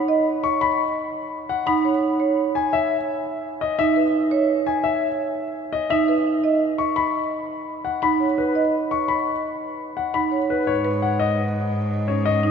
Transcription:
0.08 0.31 D#5 medium
0.44 0.66 C#6 medium
0.61 0.84 B5 medium
1.49 1.72 F#5 medium
1.67 1.90 D#4 medium
1.67 1.90 B5 medium
1.85 2.08 C#5 soft
2.20 2.43 C#5 medium
2.55 2.78 G#5 medium
2.73 2.96 E5 medium
3.61 3.84 D#5 medium
3.79 4.02 D#4 medium
3.79 4.02 E5 medium
3.96 4.19 B4 medium
4.31 4.55 C#5 medium
4.67 4.90 G#5 medium
4.84 5.07 E5 medium
5.73 5.96 D#5 medium
5.90 6.13 D#4 medium
5.90 6.13 E5 medium
6.08 6.31 B4 medium
6.44 6.66 D#5 medium
6.78 7.02 C#6 medium
6.96 7.19 B5 medium
7.85 8.08 F#5 soft
8.02 8.25 D#4 medium
8.02 8.25 B5 medium
8.20 8.43 C#5 soft
8.38 8.61 B4 soft
8.55 8.78 D#5 medium
8.91 9.14 C#6 soft
9.08 9.31 B5 medium
9.97 10.19 F#5 soft
10.14 10.37 D#4 medium
10.14 10.37 B5 medium
10.32 10.55 C#5 soft
10.50 10.73 B4 soft
10.67 12.50 G#2 soft
10.67 10.90 C#5 medium
10.85 11.08 B4 medium
11.02 11.25 F#5 soft
11.20 11.43 D#5 medium
12.08 12.31 C#4 soft
12.08 12.31 C#5 soft
12.26 12.49 D#5 medium
12.43 12.50 D#4 medium

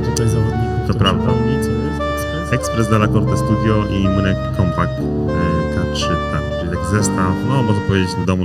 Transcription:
0.00 0.90 D2 medium
0.00 0.90 D2 soft
0.00 0.90 D3 medium
0.00 0.89 F#3 soft
0.00 0.91 D4 soft
0.00 0.91 F#4 medium
0.00 0.08 A4 medium
0.07 0.14 A#4 medium
0.16 0.52 A4 medium
0.52 0.86 F#4 medium
0.99 2.90 D2 soft
0.99 2.91 D2 medium
0.99 2.91 D3 soft
0.99 2.90 G3 soft
0.99 2.90 A3 soft
0.99 2.91 D4 soft
0.99 2.91 A4 medium
1.19 1.25 A#4 medium
1.28 1.97 A4 medium
1.99 2.49 D5 medium
2.51 2.57 D5 medium
2.59 2.65 C5 medium
2.64 2.97 D5 medium
3.00 4.90 C2 medium
3.00 4.91 C2 medium
3.00 4.91 C3 medium
3.00 4.89 D#3 soft
3.00 4.90 A3 soft
3.00 4.91 C4 soft
3.04 4.91 A4 soft
3.27 3.97 C5 medium
4.04 4.48 D#5 medium
4.55 4.99 D#5 medium
4.97 6.89 D2 medium
4.97 6.88 D3 medium
4.97 6.88 A3 soft
4.97 6.89 C4 soft
4.97 6.89 F#4 soft
5.28 5.97 C5 medium
6.02 6.49 D5 medium
6.50 6.61 D5 medium
6.75 7.00 C5 medium
6.95 8.26 G1 medium
6.95 7.93 G1 medium
6.95 8.26 G2 medium
6.95 8.26 D3 soft
6.95 8.26 G3 soft
6.95 8.26 A#3 soft
6.95 8.26 G4 soft
7.00 8.26 A#4 medium

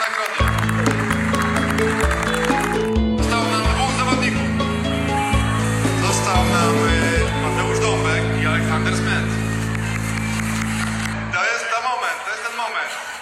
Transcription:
0.40 1.00 A1 medium
0.40 2.01 A2 medium
0.40 0.87 C#5 medium
0.40 kick loud
0.40 closed hi-hat medium
0.63 2.26 A3 medium
0.63 closed hi-hat medium
0.86 1.32 G#4 medium
0.86 snare loud
0.86 closed hi-hat medium
1.10 1.90 E2 loud
1.10 1.80 C#5 medium
1.10 closed hi-hat medium
1.33 2.00 G#4 medium
1.33 1.55 C#5 medium
1.33 snare soft
1.33 closed hi-hat medium
1.56 2.00 C#4 medium
1.56 1.80 E5 medium
1.56 snare soft
1.56 closed hi-hat medium
1.79 2.03 A4 medium
1.79 2.01 E5 medium
1.79 closed hi-hat medium
2.02 2.83 A1 medium
2.02 3.64 A2 medium
2.02 2.26 D5 medium
2.02 kick loud
2.02 closed hi-hat medium
2.26 3.88 A3 medium
2.26 2.50 B4 medium
2.26 closed hi-hat medium
2.49 2.97 F4 medium
2.49 2.74 G#4 medium
2.49 snare medium
2.49 closed hi-hat medium
2.74 2.96 A4 medium
2.74 3.42 B4 medium
2.74 snare soft
2.74 closed hi-hat medium
2.96 3.16 A2 medium
2.96 3.64 F4 medium
2.96 3.20 B4 medium
2.96 kick loud
2.96 closed hi-hat medium
3.18 3.59 A2 medium
3.18 3.64 D4 medium
3.18 3.43 A4 medium
3.18 kick medium
3.18 closed hi-hat medium
3.41 3.63 B4 medium
3.41 3.65 B4 medium
3.41 snare soft
3.41 closed hi-hat medium
3.64 4.26 A1 medium
3.64 5.31 A2 medium
3.64 4.12 C#5 medium
3.64 kick loud
3.64 closed hi-hat medium
3.88 5.58 A3 medium
3.88 snare soft
3.88 closed hi-hat medium
4.11 4.58 G#4 soft
4.11 snare loud
4.11 closed hi-hat medium
4.35 5.19 E2 medium
4.35 5.08 C#5 medium
4.35 closed hi-hat medium
4.59 5.30 G#4 medium
4.59 4.84 C#5 medium
4.59 snare soft
4.59 closed hi-hat medium
4.84 6.12 C#4 medium
4.84 5.09 E5 medium
4.84 closed hi-hat medium
5.08 5.33 G#4 medium
5.08 6.09 C#5 medium
5.08 closed hi-hat medium
5.31 6.21 A1 medium
5.31 7.15 A2 medium
5.31 5.58 C#5 medium
5.31 kick loud
5.31 closed hi-hat medium
5.58 7.12 A3 medium
5.58 5.83 B4 medium
5.58 closed hi-hat medium
5.83 6.35 F#4 soft
5.83 6.09 G#4 medium
5.83 snare loud
5.83 closed hi-hat medium
6.09 6.34 A4 medium
6.09 6.88 B4 medium
6.09 closed hi-hat medium
6.34 6.58 A2 medium
6.34 7.13 F#4 medium
6.34 6.61 B4 medium
6.34 kick loud
6.34 high tom medium
6.49 high tom medium
6.60 7.07 A2 medium
6.60 7.13 C#4 medium
6.60 6.88 A4 medium
6.76 snare medium
6.88 7.03 A4 medium
6.88 7.16 B4 medium
6.88 kick medium
7.02 7.16 B4 soft
7.02 snare medium
7.15 11.29 A1 medium
7.15 11.33 A2 medium
7.15 11.30 A4 medium
7.15 kick medium
7.15 crash medium
7.21 7.26 C#5 medium
7.26 11.43 A3 medium
7.26 7.29 E5 medium
7.26 11.42 A5 medium
7.36 11.52 C#4 medium
7.46 11.63 F#4 medium
7.56 11.73 B4 soft

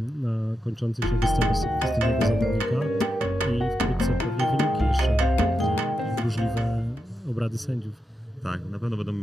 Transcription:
1.02 1.58 F1 medium
1.02 1.35 F3 medium
1.02 1.35 F4 medium
1.02 high bongo medium
1.02 high conga soft
1.02 high timbale medium
1.22 1.78 D#3 medium
1.22 1.84 G5 loud
1.22 high conga soft
1.22 high timbale medium
1.41 1.59 G#3 medium
1.41 1.59 G#4 medium
1.41 high bongo medium
1.41 high conga medium
1.41 high timbale medium
1.41 low timbale medium
1.61 2.17 D2 medium
1.61 1.95 F#4 medium
1.61 1.95 F#5 medium
1.61 high conga soft
1.81 1.91 C3 medium
1.81 1.91 D#5 medium
1.81 high bongo medium
1.81 high conga soft
1.81 high timbale medium
2.01 2.20 C3 medium
2.01 2.35 C4 medium
2.01 2.35 C5 medium
2.01 2.22 E5 medium
2.01 high conga soft
2.01 high timbale medium
2.21 2.56 G1 medium
2.21 2.40 A2 medium
2.21 2.40 D5 medium
2.21 high bongo medium
2.21 low bongo medium
2.21 high conga medium
2.21 high timbale medium
2.21 low timbale medium
2.41 2.50 A2 medium
2.41 2.74 A#3 medium
2.41 2.74 A#4 medium
2.41 2.51 C5 medium
2.41 high conga medium
2.60 3.37 G2 medium
2.60 3.77 A#4 medium
2.60 high bongo medium
2.60 high conga soft
2.60 high timbale medium
2.81 2.97 C#4 medium
2.81 2.98 C#5 medium
2.81 high bongo soft
2.81 high conga soft
3.00 3.17 G4 medium
3.00 3.18 G5 medium
3.00 high bongo medium
3.00 high conga medium
3.00 high timbale medium
3.00 low timbale medium
3.20 3.76 F#1 medium
3.20 3.53 C#4 medium
3.20 3.53 C#5 medium
3.20 high bongo soft
3.20 high conga soft
3.20 high timbale medium
3.40 high bongo medium
3.40 high conga soft
3.40 high timbale medium
3.60 3.93 F#4 medium
3.60 3.93 F#5 medium
3.60 high conga soft
3.80 4.15 F1 medium
3.80 high bongo medium
3.80 low bongo medium
3.80 high conga medium
3.80 high timbale medium
3.80 low timbale medium
4.00 4.17 C4 medium
4.00 4.17 C5 medium
4.00 high bongo soft
4.00 high conga medium
4.00 high timbale medium
4.20 4.53 F3 medium
4.20 4.54 F4 medium
4.20 high bongo medium
4.20 high conga soft
4.20 high timbale medium
4.39 4.96 D#3 medium
4.39 4.95 G5 loud
4.39 high conga soft
4.39 high timbale medium
4.59 4.76 G#3 medium
4.59 4.77 G#4 medium
4.59 high bongo medium
4.59 high conga medium
4.59 high timbale medium
4.59 low timbale medium
4.79 5.35 C2 loud
4.79 5.13 F4 medium
4.79 5.13 F5 medium
4.79 high conga soft
4.99 5.09 C3 medium
4.99 5.09 D#5 medium
4.99 high bongo medium
4.99 high conga soft
4.99 high timbale medium
5.19 5.57 C3 medium
5.19 5.52 C4 medium
5.19 5.52 C5 medium
5.19 5.56 F5 medium
5.19 high conga soft
5.19 high timbale medium
5.38 5.74 F2 medium
5.38 high bongo medium
5.38 low bongo medium
5.38 high conga medium
5.38 high timbale medium
5.38 low timbale medium
5.59 6.15 D#3 medium
5.59 5.92 G#3 medium
5.59 5.92 G#4 medium
5.59 6.15 G5 medium
5.59 high conga medium
5.78 high bongo medium
5.78 high conga soft
5.78 high timbale medium
5.98 6.15 C4 medium
5.98 6.15 C5 medium
5.98 high bongo soft
5.98 high conga soft
6.17 6.35 F4 medium
6.17 6.35 F5 medium
6.17 high bongo medium
6.17 high conga medium
6.17 high timbale medium
6.17 low timbale medium
6.37 6.93 C2 medium
6.37 6.75 C3 medium
6.37 6.71 C4 medium
6.37 6.71 C5 medium
6.37 6.76 F5 medium
6.37 high bongo soft
6.37 high conga soft
6.37 high timbale medium
6.57 high bongo medium
6.57 high conga soft
6.57 high timbale medium
6.77 7.10 F4 medium
6.77 7.10 F5 medium
6.77 high conga soft
6.97 7.33 F2 medium
6.97 high bongo medium
6.97 high conga medium
6.97 high timbale medium
6.97 low timbale medium
7.16 7.33 C4 medium
7.16 7.33 C5 medium
7.16 low bongo medium
7.16 high conga medium
7.16 high timbale medium

